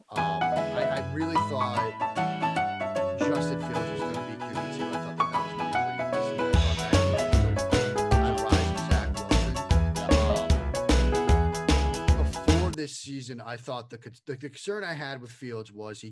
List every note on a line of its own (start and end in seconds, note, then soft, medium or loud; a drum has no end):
0.16 0.93 E2 medium
0.16 0.32 B4 medium
0.16 0.32 E5 medium
0.16 0.42 G#5 medium
0.16 0.33 G#5 loud
0.41 0.51 B4 medium
0.41 0.51 E5 medium
0.41 0.56 F#5 medium
0.41 0.52 G#5 medium
0.52 0.95 D3 medium
0.52 0.55 D#5 medium
0.56 0.95 G#3 medium
0.56 0.95 B3 medium
0.56 0.96 E4 medium
0.56 0.71 B4 loud
0.56 0.72 E5 medium
0.56 0.80 E5 medium
0.56 0.72 G#5 loud
0.77 0.90 B4 medium
0.77 0.79 D#5 medium
0.81 0.90 E5 medium
0.81 0.96 E5 loud
0.81 0.90 F#5 medium
0.95 1.35 F#2 medium
0.95 1.11 B4 medium
0.95 1.11 E5 medium
0.95 1.12 G#5 medium
1.20 1.30 B4 medium
1.20 1.30 E5 medium
1.20 1.30 G#5 medium
1.35 1.75 G#2 medium
1.35 1.51 B4 medium
1.35 1.51 E5 medium
1.35 1.60 B5 loud
1.35 1.52 B5 medium
1.59 1.69 B4 medium
1.59 1.70 E5 medium
1.59 1.70 G#5 medium
1.59 1.75 C#6 medium
1.73 2.53 A2 medium
1.73 1.90 C#5 medium
1.73 1.91 E5 medium
1.73 1.91 A5 loud
1.73 2.01 B5 medium
2.00 2.09 C#5 medium
2.00 2.10 E5 medium
2.00 2.15 A5 medium
2.00 2.10 A5 medium
2.15 2.40 E3 medium
2.15 2.40 G3 medium
2.15 2.41 C#4 medium
2.15 2.41 E4 medium
2.15 2.31 C#5 medium
2.15 2.31 E5 medium
2.15 2.41 F#5 medium
2.15 2.32 A5 loud
2.40 2.56 E4 medium
2.40 2.50 C#5 medium
2.40 2.50 E5 medium
2.40 2.50 A5 medium
2.40 2.56 A5 medium
2.45 2.57 C#4 medium
2.55 2.94 G2 medium
2.55 2.70 C#5 medium
2.55 2.71 E5 medium
2.55 2.81 F#5 medium
2.55 2.71 A5 medium
2.80 2.89 C#5 medium
2.80 2.90 E5 medium
2.80 2.95 E5 medium
2.80 2.90 A5 medium
2.95 3.34 F#2 medium
2.95 3.10 C#5 medium
2.95 3.20 C#5 medium
2.95 3.11 E5 medium
2.95 3.11 A5 medium
3.21 4.36 D4 medium
3.21 4.37 B4 medium
3.21 3.29 C#5 medium
3.21 3.30 E5 medium
3.21 3.30 A5 medium
3.35 4.12 E2 medium
3.35 3.51 B4 medium
3.35 3.51 E5 medium
3.35 3.51 G#5 loud
3.61 3.69 B4 medium
3.61 3.70 E5 medium
3.61 3.70 G#5 medium
3.74 3.99 D3 medium
3.74 4.00 G#3 medium
3.74 4.00 B3 medium
3.74 3.98 E4 medium
3.74 3.90 B4 loud
3.74 3.90 E5 loud
3.74 3.90 G#5 loud
3.99 4.15 B3 soft
3.99 4.14 E4 medium
3.99 4.09 B4 medium
3.99 4.09 E5 medium
3.99 4.10 G#5 loud
4.14 4.91 B2 medium
4.14 4.30 B4 medium
4.14 4.30 E5 medium
4.14 4.31 G#5 medium
4.40 4.49 B4 medium
4.40 4.49 E5 medium
4.40 4.50 G#5 medium
4.53 4.78 D3 medium
4.53 4.79 G#3 medium
4.53 4.79 B3 medium
4.53 4.78 E4 medium
4.53 4.70 B4 loud
4.53 4.70 E5 medium
4.53 4.71 G#5 loud
4.79 4.94 B3 soft
4.79 4.93 E4 medium
4.79 4.88 B4 medium
4.79 4.89 E5 medium
4.79 4.89 G#5 loud
4.92 5.70 E2 medium
4.92 5.09 B4 loud
4.92 5.09 E5 loud
4.92 5.09 G#5 loud
5.18 5.27 B4 medium
5.18 5.28 E5 medium
5.18 5.28 G#5 medium
5.18 5.34 C#6 loud
5.33 5.58 D3 medium
5.33 5.58 G#3 medium
5.33 5.58 B3 medium
5.33 5.57 E4 medium
5.33 5.49 B4 medium
5.33 5.49 E5 medium
5.33 5.50 G#5 loud
5.33 5.59 B5 medium
5.58 5.74 B3 soft
5.58 5.73 E4 medium
5.58 5.68 B4 medium
5.58 5.68 E5 medium
5.58 5.68 G#5 medium
5.58 5.74 G#5 medium
5.71 6.50 B2 medium
5.71 5.88 B4 medium
5.71 5.88 E5 medium
5.71 5.99 F#5 medium
5.71 5.89 G#5 medium
5.98 6.07 B4 medium
5.98 6.08 E5 medium
5.98 6.13 E5 medium
5.98 6.08 G#5 medium
6.12 6.37 D3 medium
6.12 6.38 G#3 medium
6.12 6.38 B3 medium
6.12 6.37 E4 medium
6.12 6.28 B4 medium
6.12 6.37 C#5 medium
6.12 6.28 E5 medium
6.12 6.29 F#5 loud
6.38 6.54 B3 soft
6.38 6.53 E4 medium
6.38 6.47 B4 medium
6.38 6.53 B4 medium
6.38 6.48 E5 medium
6.38 6.48 G#5 medium
6.53 7.29 E2 medium
6.53 6.78 E2 medium
6.53 6.68 B4 loud
6.53 6.69 E5 medium
6.53 6.69 G#5 loud
6.53 kick loud
6.53 crash loud
6.77 6.86 B4 medium
6.77 6.87 E5 medium
6.77 6.87 F#5 loud
6.77 muted upright bass stroke medium
6.77 closed hi-hat medium
6.91 7.17 F#2 medium
6.91 7.17 D3 medium
6.91 7.17 G#3 medium
6.91 7.18 B3 loud
6.91 7.07 B4 medium
6.91 7.18 C#5 loud
6.91 7.08 E5 medium
6.91 7.08 G#5 medium
6.91 snare loud
6.91 closed hi-hat medium
6.95 7.16 E4 loud
7.13 7.32 E4 medium
7.13 7.26 B4 medium
7.13 7.16 D#5 medium
7.13 7.26 E5 medium
7.13 7.26 G#5 medium
7.18 7.32 B3 medium
7.18 7.57 E5 loud
7.18 muted upright bass stroke medium
7.18 closed hi-hat medium
7.31 7.71 F#2 medium
7.31 7.57 G#2 medium
7.31 7.47 B4 medium
7.31 7.47 E5 medium
7.31 7.47 F#5 medium
7.31 kick loud
7.31 snare soft
7.31 closed hi-hat medium
7.56 7.66 B4 medium
7.56 7.71 C#5 medium
7.56 7.66 E5 medium
7.56 7.66 G#5 medium
7.56 muted upright bass stroke medium
7.56 closed hi-hat medium
7.70 8.10 G#2 medium
7.70 7.97 B2 medium
7.70 7.86 B4 medium
7.70 7.97 B4 medium
7.70 7.87 E5 medium
7.70 7.87 F#5 loud
7.70 snare loud
7.70 closed hi-hat medium
7.96 8.11 G#4 medium
7.96 8.05 B4 medium
7.96 8.06 E5 medium
7.96 8.07 G#5 loud
7.96 muted upright bass stroke medium
7.96 closed hi-hat medium
8.11 8.88 A2 medium
8.11 8.36 A2 medium
8.11 8.88 G4 medium
8.11 8.26 C#5 medium
8.11 8.27 E5 medium
8.11 8.27 A5 loud
8.11 kick loud
8.11 closed hi-hat medium
8.35 8.45 C#5 medium
8.35 8.46 E5 medium
8.35 8.46 A5 medium
8.35 muted upright bass stroke medium
8.35 closed hi-hat medium
8.49 8.76 E2 medium
8.49 8.74 E3 medium
8.49 8.75 G3 medium
8.49 8.75 C#4 loud
8.49 8.74 E4 medium
8.49 8.66 C#5 medium
8.49 8.66 E5 medium
8.49 8.67 F#5 medium
8.49 snare loud
8.49 closed hi-hat medium
8.74 8.91 C#4 soft
8.74 8.90 E4 medium
8.74 8.84 C#5 medium
8.74 8.85 E5 medium
8.74 8.85 A5 loud
8.74 muted upright bass stroke medium
8.74 closed hi-hat medium
8.89 9.16 C#2 medium
8.89 9.29 G2 medium
8.89 9.05 C#5 medium
8.89 9.06 E5 medium
8.89 9.06 F#5 medium
8.89 kick loud
8.89 snare soft
8.89 closed hi-hat medium
9.14 9.24 C#5 medium
9.14 9.24 E5 medium
9.14 9.25 A5 medium
9.14 muted upright bass stroke medium
9.14 closed hi-hat medium
9.29 9.55 A1 medium
9.29 9.69 F#2 medium
9.29 9.45 C#5 loud
9.29 9.46 E5 loud
9.29 9.46 A5 loud
9.29 snare loud
9.29 closed hi-hat medium
9.54 9.64 C#5 loud
9.54 9.64 E5 loud
9.54 9.65 A5 loud
9.54 muted upright bass stroke medium
9.54 closed hi-hat medium
9.69 10.47 E2 medium
9.69 9.95 E2 medium
9.69 9.85 B4 loud
9.69 9.85 E5 loud
9.69 9.86 G#5 loud
9.69 kick loud
9.69 closed hi-hat medium
9.95 10.04 B4 medium
9.95 10.05 E5 medium
9.95 10.05 G#5 loud
9.95 muted upright bass stroke medium
9.95 closed hi-hat medium
10.09 10.35 D2 medium
10.09 10.35 D3 medium
10.09 10.35 G#3 medium
10.09 10.35 B3 medium
10.09 10.35 E4 loud
10.09 10.25 B4 medium
10.09 10.34 C#5 medium
10.09 10.25 E5 medium
10.09 10.26 G#5 medium
10.09 snare loud
10.09 closed hi-hat medium
10.30 10.32 D#5 medium
10.34 10.50 E4 medium
10.34 10.44 B4 medium
10.34 10.73 E5 medium
10.34 10.44 E5 medium
10.34 10.45 G#5 medium
10.34 closed hi-hat medium
10.38 10.51 B3 soft
10.49 10.74 C#2 medium
10.49 11.26 B2 medium
10.49 10.65 B4 medium
10.49 10.65 E5 medium
10.49 10.65 G#5 medium
10.49 kick loud
10.49 closed hi-hat medium
10.74 10.83 B4 medium
10.74 10.88 C#5 medium
10.74 10.83 E5 medium
10.74 10.84 G#5 medium
10.74 muted upright bass stroke medium
10.74 closed hi-hat medium
10.89 11.14 B1 medium
10.89 11.13 D3 medium
10.89 11.14 G#3 medium
10.89 11.14 B3 medium
10.89 11.13 E4 loud
10.89 11.04 B4 medium
10.89 11.13 B4 medium
10.89 11.04 E5 medium
10.89 11.05 G#5 medium
10.89 snare loud
10.89 closed hi-hat medium
11.12 11.29 B3 medium
11.12 11.28 E4 medium
11.12 11.26 G#4 medium
11.12 11.23 B4 medium
11.12 11.23 E5 medium
11.12 11.23 F#5 loud
11.12 muted upright bass stroke medium
11.12 closed hi-hat medium
11.27 11.53 E2 medium
11.27 12.06 E2 medium
11.27 12.05 G#4 medium
11.27 11.43 B4 loud
11.27 11.44 E5 medium
11.27 11.44 F#5 loud
11.27 kick loud
11.27 closed hi-hat medium
11.52 11.62 B4 medium
11.52 11.62 E5 medium
11.52 11.63 G#5 medium
11.52 muted upright bass stroke medium
11.52 closed hi-hat medium
11.69 11.93 C#2 medium
11.69 11.92 D3 medium
11.69 11.93 G#3 medium
11.69 11.93 B3 medium
11.69 11.93 E4 medium
11.69 11.83 B4 medium
11.69 11.84 E5 medium
11.69 11.84 G#5 medium
11.69 snare loud
11.69 closed hi-hat medium
11.93 12.09 B3 soft
11.93 12.08 E4 medium
11.93 12.02 B4 medium
11.93 12.02 E5 medium
11.93 12.03 G#5 loud
11.93 muted upright bass stroke medium
11.93 closed hi-hat medium
12.07 12.32 D2 medium
12.07 12.46 F#2 medium
12.07 12.23 B4 medium
12.07 12.23 E5 medium
12.07 12.24 G#5 loud
12.07 kick loud
12.07 closed hi-hat medium
12.33 12.42 B4 medium
12.33 12.43 E5 medium
12.33 12.43 G#5 medium
12.33 muted upright bass stroke medium
12.33 closed hi-hat medium
12.48 12.72 E2 medium
12.48 12.74 G#2 medium
12.48 12.62 B4 loud
12.48 12.63 E5 medium
12.48 12.63 G#5 loud
12.48 snare loud
12.48 closed hi-hat medium